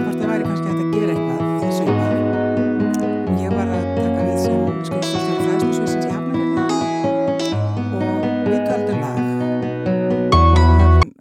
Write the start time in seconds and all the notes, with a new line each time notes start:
Already playing: E3 B3 E4 F#4
0.22 E4
0.44 E3
0.69 E4
0.92 G#4
1.16 E4
1.40 E3
1.62 F#3
1.86 G#2 G#3 B3 D#4 F#4
2.11 B3
2.33 D#4
2.57 B3
2.80 G#3
3.03 B3
3.27 F#2
3.51 A#3
3.74 C#4
3.97 A#3
4.19 F#3
4.44 A#3
4.67 E3
4.91 C#4
5.02 E4
5.15 F#4
5.39 E4
5.62 B3
5.87 E4
6.10 E3
6.34 E4
6.57 F#4
6.69 G#4
6.81 E4
7.04 C#4
7.27 C#4
7.39 E4
7.52 G#2
7.77 B3
8.00 D#4
8.23 B3
8.46 G#3
8.70 B3
8.92 B2
9.17 B3
9.40 D#4
9.62 B3
9.86 F#3
10.10 B3
10.32 E2 E3 B3 E4 F#4 C#6
10.56 E4 B5
10.79 F#4